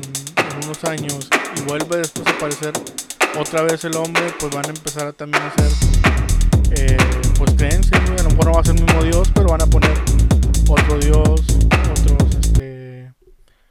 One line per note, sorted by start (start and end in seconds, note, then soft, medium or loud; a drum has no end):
0.03 closed hi-hat soft
0.15 open hi-hat loud
0.27 closed hi-hat soft
0.38 kick loud
0.38 clap loud
0.38 mid tom medium
0.50 closed hi-hat soft
0.62 open hi-hat medium
0.74 closed hi-hat soft
0.86 kick loud
0.86 closed hi-hat medium
0.98 closed hi-hat soft
0.98 mid tom medium
1.09 open hi-hat loud
1.21 closed hi-hat soft
1.33 kick loud
1.33 clap loud
1.33 closed hi-hat medium
1.45 closed hi-hat soft
1.57 mid tom medium
1.57 open hi-hat medium
1.69 closed hi-hat soft
1.80 kick loud
1.80 closed hi-hat medium
1.92 closed hi-hat soft
2.04 open hi-hat loud
2.16 closed hi-hat soft
2.16 mid tom loud
2.28 kick loud
2.28 clap loud
2.40 closed hi-hat soft
2.51 open hi-hat medium
2.63 closed hi-hat soft
2.75 kick loud
2.75 closed hi-hat medium
2.75 mid tom loud
2.87 closed hi-hat soft
2.98 open hi-hat loud
3.10 closed hi-hat soft
3.22 kick loud
3.22 clap loud
3.22 closed hi-hat medium
3.34 closed hi-hat soft
3.34 mid tom loud
3.45 open hi-hat medium
3.58 closed hi-hat soft
3.69 kick loud
3.69 closed hi-hat medium
3.81 closed hi-hat soft
3.93 mid tom medium
3.93 open hi-hat loud
4.05 closed hi-hat soft
4.16 kick loud
4.16 clap loud
4.16 closed hi-hat soft
4.28 closed hi-hat soft
4.40 open hi-hat medium
4.52 closed hi-hat soft
4.52 mid tom loud
4.64 kick loud
4.64 closed hi-hat medium
4.76 closed hi-hat soft
4.87 open hi-hat loud
4.99 closed hi-hat soft
5.35 clap medium
5.58 kick loud
5.58 closed hi-hat medium
5.58 crash loud
5.70 closed hi-hat soft
5.82 6.01 E1 loud
5.82 mid tom medium
5.82 open hi-hat loud
5.94 closed hi-hat soft
6.05 kick loud
6.05 clap loud
6.17 closed hi-hat soft
6.17 mid tom medium
6.29 6.48 E1 medium
6.29 open hi-hat loud
6.41 closed hi-hat soft
6.53 kick loud
6.53 closed hi-hat medium
6.53 mid tom medium
6.65 6.74 E1 loud
6.65 closed hi-hat soft
6.76 6.96 E1 medium
6.76 open hi-hat loud
6.88 closed hi-hat soft
6.88 mid tom medium
7.00 kick loud
7.00 clap loud
7.00 closed hi-hat medium
7.12 closed hi-hat soft
7.24 7.43 E1 medium
7.24 mid tom medium
7.24 open hi-hat loud
7.35 closed hi-hat soft
7.47 kick loud
7.47 closed hi-hat medium
7.59 closed hi-hat soft
7.59 mid tom medium
7.71 7.90 E1 loud
7.71 open hi-hat loud
7.83 closed hi-hat soft
7.94 kick loud
7.94 clap loud
7.94 mid tom medium
8.06 closed hi-hat soft
8.18 8.37 E1 medium
8.18 open hi-hat loud
8.30 closed hi-hat soft
8.30 mid tom medium
8.42 kick loud
8.42 closed hi-hat medium
8.54 8.63 E1 loud
8.54 closed hi-hat soft
8.65 8.84 E1 medium
8.65 mid tom medium
8.65 open hi-hat loud
8.77 closed hi-hat soft
8.89 kick loud
8.89 clap loud
8.89 closed hi-hat medium
9.01 closed hi-hat soft
9.01 mid tom medium
9.13 9.32 E1 medium
9.13 open hi-hat loud
9.25 closed hi-hat soft
9.36 kick loud
9.36 closed hi-hat medium
9.36 mid tom medium
9.48 closed hi-hat soft
9.60 9.79 A1 loud
9.60 open hi-hat loud
9.72 closed hi-hat soft
9.72 mid tom medium
9.83 kick loud
9.83 clap loud
9.96 closed hi-hat soft
10.07 10.26 A1 medium
10.07 mid tom loud
10.07 open hi-hat loud
10.19 closed hi-hat soft
10.31 kick loud
10.31 closed hi-hat medium
10.43 10.52 A1 loud
10.43 closed hi-hat soft
10.43 mid tom medium
10.54 10.74 A1 medium
10.54 open hi-hat loud
10.66 closed hi-hat soft
10.78 kick loud
10.78 clap loud
10.78 closed hi-hat medium
10.78 mid tom loud
10.90 closed hi-hat soft
11.02 11.21 A1 medium
11.02 open hi-hat loud
11.14 closed hi-hat soft
11.14 mid tom medium
11.25 kick loud
11.25 closed hi-hat medium
11.37 closed hi-hat soft
11.49 11.68 A1 loud
11.49 mid tom medium
11.49 open hi-hat loud
11.61 closed hi-hat soft
11.72 kick loud
11.72 clap loud
11.84 closed hi-hat soft
11.84 mid tom medium
11.96 12.15 A1 medium
11.96 open hi-hat loud
12.08 closed hi-hat soft
12.20 kick loud
12.20 closed hi-hat medium
12.20 mid tom medium
12.32 12.41 A1 loud
12.32 closed hi-hat soft
12.43 12.60 A1 medium
12.43 open hi-hat loud
12.55 closed hi-hat soft
12.55 mid tom medium